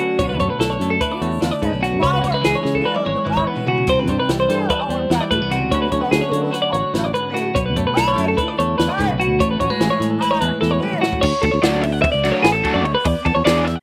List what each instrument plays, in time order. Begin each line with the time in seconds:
Already playing: clean electric guitar D3 F#3 C#4 F#4
0.00 clean electric guitar D2 F#4
0.19 fingered electric bass B1, clean electric guitar B2 C#5, kick, closed hi-hat
0.29 clean electric guitar B4
0.39 fingered electric bass F#2, clean electric guitar A3 C#5, kick, closed hi-hat
0.50 clean electric guitar B4
0.59 fingered electric bass B1, clean electric guitar D3 A4, snare, closed hi-hat
0.70 clean electric guitar C#5
0.80 fingered electric bass F#2, clean electric guitar A3, closed hi-hat
0.90 clean electric guitar A4
1.01 clean electric guitar E4 B4, kick, closed hi-hat
1.12 clean electric guitar D5
1.21 fingered electric bass E2, clean electric guitar A3 C#5, closed hi-hat
1.41 fingered electric bass E2, clean electric guitar D3 B4, snare, closed hi-hat
1.51 clean electric guitar D5
1.62 fingered electric bass G#2, clean electric guitar C#4 B4, kick, closed hi-hat
1.73 fingered electric bass B1
1.81 clean electric guitar B2 F#4, snare, closed hi-hat
1.94 fingered electric bass G#2
2.01 fingered electric bass C#2, clean electric guitar C#3 C#5, kick, closed hi-hat
2.14 clean electric guitar B4
2.21 fingered electric bass C#2, clean electric guitar F#3 C#5, kick, closed hi-hat
2.32 clean electric guitar G#3 B4
2.41 fingered electric bass C#2, clean electric guitar E3 G#4, snare, closed hi-hat
2.55 clean electric guitar C#5
2.63 fingered electric bass C#3, clean electric guitar G#3, snare
2.75 clean electric guitar A4, kick
2.84 clean electric guitar D4 B4
2.94 clean electric guitar E4 D5, mid tom
3.05 fingered electric bass G#1, clean electric guitar G#3 C#5, mid tom
3.25 fingered electric bass G#1, clean electric guitar E3 B4, mid tom
3.37 clean electric guitar C#5, kick
3.47 clean electric guitar B3 B4
3.56 floor tom
3.67 clean electric guitar C#3 F#4, floor tom
3.77 floor tom
3.87 fingered electric bass C2, clean electric guitar C3 C5, kick, closed hi-hat, crash
4.00 clean electric guitar B4
4.07 fingered electric bass G2, clean electric guitar G3 C5, kick, closed hi-hat
4.20 clean electric guitar B4
4.29 fingered electric bass C2, clean electric guitar E3 G4, snare, closed hi-hat
4.40 clean electric guitar C5
4.49 fingered electric bass G2, clean electric guitar G3, snare, closed hi-hat
4.60 clean electric guitar A4
4.69 clean electric guitar D4 B4, kick, closed hi-hat
4.80 clean electric guitar D5
4.89 fingered electric bass E2, clean electric guitar G3 C5, closed hi-hat
5.10 fingered electric bass E2, clean electric guitar E3 B4, snare, closed hi-hat
5.21 clean electric guitar D5
5.31 fingered electric bass A2, clean electric guitar A3 B4, kick, closed hi-hat
5.41 fingered electric bass C2, clean electric guitar B3
5.51 clean electric guitar C3 F#4, snare, closed hi-hat
5.60 fingered electric bass C#2
5.72 fingered electric bass D2, clean electric guitar D2 D3 F#3 C#4 E4 C#5, kick, closed hi-hat
5.82 clean electric guitar B4
5.92 fingered electric bass D2, clean electric guitar F#3 C#5, kick, closed hi-hat
6.01 clean electric guitar B4
6.11 fingered electric bass D2, clean electric guitar D3 G#4, snare, closed hi-hat
6.21 clean electric guitar C#5
6.31 fingered electric bass D3, clean electric guitar F#3, closed hi-hat
6.42 clean electric guitar A4
6.51 clean electric guitar F#4 B4, snare, closed hi-hat
6.62 clean electric guitar D5
6.72 fingered electric bass A1, clean electric guitar F#3 C#5, closed hi-hat
6.94 fingered electric bass A1, clean electric guitar F#2 B4, snare, closed hi-hat
7.04 clean electric guitar D5
7.13 clean electric guitar G#2 B4, closed hi-hat
7.34 clean electric guitar A2 F#4, snare, closed hi-hat
7.54 fingered electric bass B1, clean electric guitar B2 C#5, kick, closed hi-hat
7.66 clean electric guitar B4
7.76 fingered electric bass F#2, clean electric guitar A3 C#5, kick, closed hi-hat
7.87 clean electric guitar B4
7.96 fingered electric bass B1, clean electric guitar D3 A4, snare, closed hi-hat
8.08 clean electric guitar C#5
8.16 fingered electric bass F#2, clean electric guitar A3, closed hi-hat
8.28 clean electric guitar A4
8.37 clean electric guitar E4 B4, kick, closed hi-hat
8.48 clean electric guitar D5
8.58 fingered electric bass E2, clean electric guitar A3 C#5, closed hi-hat
8.78 fingered electric bass E2, clean electric guitar D3 B4, snare, closed hi-hat
8.89 clean electric guitar D5
8.98 fingered electric bass G#2, clean electric guitar C#3 B4, kick, snare, closed hi-hat
9.09 fingered electric bass B1
9.18 clean electric guitar B2 F#4, closed hi-hat
9.29 fingered electric bass D2
9.39 fingered electric bass A1, clean electric guitar A2 C#5, kick, closed hi-hat
9.51 clean electric guitar B4
9.60 fingered electric bass A1, clean electric guitar F#3 C#5, kick, closed hi-hat
9.70 clean electric guitar G#3 B4
9.80 fingered electric bass A1, clean electric guitar E3 G#4, snare, closed hi-hat
9.90 clean electric guitar C#5
10.00 fingered electric bass A2, clean electric guitar G#3, snare, closed hi-hat
10.10 clean electric guitar A4
10.21 clean electric guitar E4 B4, closed hi-hat
10.31 clean electric guitar C#5
10.41 fingered electric bass E2, clean electric guitar G#3 B4, closed hi-hat
10.61 fingered electric bass E2, clean electric guitar E3 A4, snare
10.71 clean electric guitar C#5
10.81 clean electric guitar C#4 B4, mid tom
10.93 mid tom
11.01 clean electric guitar A2 F#4, snare
11.13 kick
11.21 fingered electric bass D2, clean electric guitar C#5, muted overdriven electric guitar stroke, kick, crash
11.42 fingered electric bass D2, clean electric guitar A4, muted overdriven electric guitar stroke, kick, ride
11.51 fingered electric bass D2, clean electric guitar C#5
11.62 fingered electric bass D2, overdriven electric guitar F#3 A3 D4 F#4, clean electric guitar D5, snare, ride
11.82 clean electric guitar E5, muted overdriven electric guitar stroke, ride
11.92 clean electric guitar F#5
12.02 clean electric guitar E5, muted overdriven electric guitar stroke, kick, ride
12.12 fingered electric bass C#2, clean electric guitar D5
12.24 overdriven electric guitar F#3 A3 D4 F#4, snare, ride
12.32 clean electric guitar C#5
12.43 fingered electric bass A1, clean electric guitar G#4, muted overdriven electric guitar stroke, snare, ride
12.52 clean electric guitar A4
12.64 overdriven electric guitar F#3 A3 D4 F#4, kick, ride
12.74 fingered electric bass F#2, clean electric guitar D5
12.84 fingered electric bass D2, clean electric guitar C#5, muted overdriven electric guitar stroke, ride
12.95 clean electric guitar B4
13.05 fingered electric bass E2, clean electric guitar D5, muted overdriven electric guitar stroke, kick, ride
13.25 fingered electric bass E2, clean electric guitar A4, muted overdriven electric guitar stroke, kick, ride
13.35 fingered electric bass E2, clean electric guitar C#5
13.45 fingered electric bass E2, overdriven electric guitar E3 B3 D4 G#4, clean electric guitar D5, snare, ride
13.65 clean electric guitar E5, muted overdriven electric guitar stroke, snare, ride
13.76 clean electric guitar F#5